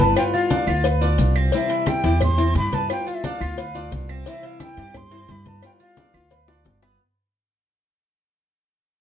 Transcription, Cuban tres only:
0.00 0.32 B4 medium
0.34 0.50 F4 medium
0.50 0.67 D4 medium
0.67 0.84 F4 medium
0.85 1.01 B4 medium
1.01 1.35 D4 medium
1.36 1.52 C4 medium
1.53 1.70 C4 medium
1.70 2.03 E4 medium
2.04 2.37 G4 medium
2.38 2.55 C4 medium
2.55 2.72 G4 medium
2.73 3.06 B4 medium
3.07 3.23 F4 medium
3.24 3.41 D4 medium
3.41 3.57 F4 medium
3.58 3.75 B4 medium
3.75 4.08 D4 medium
4.09 4.25 C4 loud
4.26 4.43 C4 medium
4.43 4.76 E4 medium
4.77 5.11 G4 medium
5.11 5.28 C4 medium
5.29 5.45 G4 medium
5.46 5.79 B4 medium
5.80 5.97 F4 medium
5.97 6.14 D4 medium
6.14 6.31 F4 medium
6.31 6.48 B4 medium
6.48 6.82 D4 medium
6.83 6.99 B3 medium

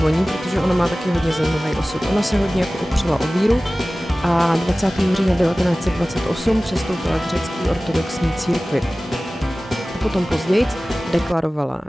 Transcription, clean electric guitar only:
0.00 0.27 D3 medium
0.00 0.28 A3 loud
0.28 0.54 D3 medium
0.28 0.54 B3 loud
0.57 0.85 D3 medium
0.57 0.86 C4 medium
0.86 1.12 D3 medium
0.86 1.13 B3 loud
1.15 1.44 D3 medium
1.15 1.45 A3 loud
1.45 1.72 D3 loud
1.45 1.72 B3 loud
1.74 2.02 D3 medium
1.74 2.04 C4 medium
2.03 2.30 D3 medium
2.03 2.30 B3 medium
2.33 2.61 G2 loud
2.33 2.63 D3 loud
2.62 2.89 G2 medium
2.62 2.89 E3 loud
2.92 3.19 C3 medium
2.92 3.21 G3 loud
3.20 3.48 C3 medium
3.20 3.48 A3 loud
3.50 3.79 G2 medium
3.50 3.80 D3 loud
3.80 4.07 G2 medium
3.80 4.07 E3 loud
4.08 4.38 D3 medium
4.08 4.39 A3 loud
4.39 4.66 D3 medium
4.39 4.66 B3 loud
4.69 4.97 G2 medium
4.69 4.98 D3 medium
4.98 5.25 G2 medium
4.98 5.25 E3 loud
5.28 5.56 G2 medium
5.28 5.57 F3 medium
5.57 5.84 G2 medium
5.57 5.84 E3 medium
5.86 6.15 G2 loud
5.86 6.16 D3 medium
6.16 6.43 G2 medium
6.16 6.43 E3 loud
6.46 6.74 G2 medium
6.46 6.76 F3 medium
6.76 7.02 G2 medium
6.76 7.03 E3 loud
7.06 7.34 G2 medium
7.06 7.35 D3 loud
7.35 7.62 G2 medium
7.35 7.62 E3 loud
7.64 7.93 G2 medium
7.64 7.94 F3 medium
7.94 8.21 G2 medium
7.94 8.21 E3 medium
8.24 8.52 G2 medium
8.24 8.54 D3 medium
8.53 8.80 G2 medium
8.53 8.80 E3 medium
8.83 9.11 G2 medium
8.83 9.13 F3 medium
9.12 9.39 G2 medium
9.12 9.39 E3 loud
9.42 9.71 C3 medium
9.42 9.72 G3 medium
9.72 9.98 C3 medium
9.72 9.99 A3 medium
10.01 10.29 C3 medium
10.01 10.30 A#3 medium
10.30 10.57 C3 medium
10.30 10.57 A3 medium
10.60 10.88 C3 medium
10.60 10.90 G3 medium
10.90 11.16 C3 medium
10.90 11.17 A3 medium
11.19 11.32 C3 medium
11.19 11.32 A#3 medium

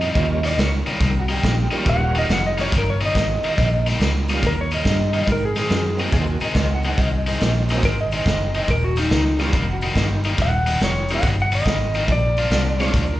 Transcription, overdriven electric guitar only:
0.01 0.25 D#3 medium
0.01 0.25 G3 medium
0.01 0.25 A#3 medium
0.01 0.24 D#4 medium
0.44 0.67 D#3 medium
0.44 0.67 G3 medium
0.44 0.67 A#3 medium
0.44 0.67 D#4 loud
0.87 1.10 D#3 medium
0.87 1.10 G3 medium
0.87 1.10 A#3 medium
0.87 1.10 D#4 medium
1.29 1.53 D#3 medium
1.29 1.53 G3 medium
1.29 1.53 A#3 medium
1.29 1.52 D#4 medium
1.71 1.96 D#3 medium
1.71 1.95 G3 medium
1.71 1.95 A#3 medium
1.71 1.95 D#4 medium
2.15 2.39 D#3 medium
2.15 2.39 G3 medium
2.15 2.38 A#3 medium
2.15 2.38 D#4 medium
2.58 2.82 D#3 medium
2.58 2.81 G3 medium
2.58 2.81 A#3 medium
2.58 2.81 D#4 medium
3.01 3.25 D#3 medium
3.01 3.24 G3 medium
3.01 3.24 A#3 medium
3.01 3.24 D#4 medium
3.44 3.67 D#3 medium
3.44 3.67 G3 medium
3.44 3.67 A#3 medium
3.44 3.67 D#4 medium
3.87 4.10 D#3 medium
3.87 4.10 G3 medium
3.87 4.10 A#3 medium
3.87 4.10 D#4 medium
4.30 4.53 D#3 medium
4.30 4.53 G3 medium
4.30 4.53 A#3 medium
4.30 4.52 D#4 medium
4.72 4.95 D#3 medium
4.72 4.95 G3 medium
4.72 4.95 A#3 medium
4.72 4.95 D#4 medium
5.14 5.29 D#3 medium
5.14 5.29 G3 medium
5.14 5.29 A#3 medium
5.14 5.28 D#4 medium
5.56 5.80 D#3 medium
5.56 5.80 G#3 medium
5.56 5.80 C4 medium
5.56 5.80 D#4 medium
6.00 6.23 D#3 medium
6.00 6.23 G#3 medium
6.00 6.23 C4 medium
6.00 6.23 D#4 medium
6.42 6.65 D#3 medium
6.42 6.65 G#3 medium
6.42 6.65 C4 medium
6.42 6.65 D#4 medium
6.85 7.08 D#3 medium
6.85 7.08 G#3 medium
6.85 7.08 C4 medium
6.85 7.08 D#4 medium
7.27 7.51 D#3 medium
7.27 7.50 G#3 medium
7.27 7.50 C4 medium
7.27 7.50 D#4 loud
7.71 7.94 D#3 medium
7.71 7.93 G#3 medium
7.71 7.93 C4 medium
7.71 7.93 D#4 medium
8.13 8.36 D#3 medium
8.13 8.36 G#3 medium
8.13 8.36 C4 medium
8.13 8.35 D#4 medium
8.55 8.70 D#3 medium
8.55 8.70 G#3 medium
8.55 8.70 C4 medium
8.55 8.69 D#4 medium
8.97 9.21 D#3 medium
8.97 9.21 G3 medium
8.97 9.21 A#3 medium
8.97 9.20 D#4 loud
9.40 9.63 D#3 medium
9.40 9.63 G3 medium
9.40 9.63 A#3 medium
9.40 9.63 D#4 medium
9.83 10.06 D#3 medium
9.83 10.06 G3 medium
9.83 10.05 A#3 medium
9.83 10.06 D#4 medium
10.25 10.49 D#3 medium
10.25 10.48 G3 medium
10.25 10.48 A#3 medium
10.25 10.48 D#4 medium
10.67 10.91 D#3 medium
10.67 10.91 G3 medium
10.67 10.90 A#3 medium
10.67 10.90 D#4 loud
11.11 11.34 D#3 medium
11.11 11.34 G3 medium
11.11 11.33 A#3 medium
11.11 11.33 D#4 medium
11.52 11.76 D#3 medium
11.52 11.75 G3 medium
11.52 11.75 A#3 medium
11.52 11.75 D#4 medium
11.95 12.10 D#3 medium
11.95 12.10 G3 medium
11.95 12.10 A#3 medium
11.95 12.10 D#4 medium
12.38 12.61 F3 medium
12.38 12.61 A#3 medium
12.38 12.61 D4 medium
12.38 12.61 F4 medium
12.80 13.04 F3 medium
12.80 13.03 A#3 medium
12.80 13.03 D4 medium
12.80 13.03 F4 medium

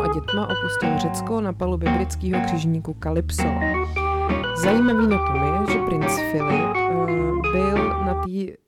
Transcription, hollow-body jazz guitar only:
0.82 1.27 F#3 medium
0.82 1.27 A#3 medium
0.82 1.27 C4 medium
1.86 1.97 F#3 medium
1.86 1.97 A#3 medium
1.86 1.98 C4 medium
2.33 2.53 F#3 medium
2.33 2.53 A#3 medium
2.33 2.53 C4 medium
3.39 3.72 F#3 medium
3.39 3.73 A#3 medium
3.39 3.73 C4 medium
4.29 4.40 D#3 medium
4.29 4.40 G3 medium
4.29 4.41 C#4 medium
4.29 4.41 F4 medium
4.63 4.74 D#3 medium
4.63 4.75 G3 medium
4.63 4.75 C#4 medium
4.63 4.75 F4 medium
5.68 5.79 D#3 medium
5.68 5.79 G3 medium
5.68 5.79 C#4 medium
5.68 5.79 F4 medium
6.01 6.13 D#3 medium
6.01 6.13 G3 medium
6.01 6.13 C#4 medium
6.01 6.14 F4 medium
6.49 6.69 F#3 medium
6.49 6.69 A#3 medium
6.49 6.69 C4 medium
7.76 7.87 D#3 medium
7.76 7.87 G3 medium
7.76 7.87 C#4 medium
7.76 7.87 F4 medium

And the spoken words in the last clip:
a dětma opustil Řecko na palubě britského křižníku Calypso. Zajímavý na tom je, že princ Filip uh, byl na té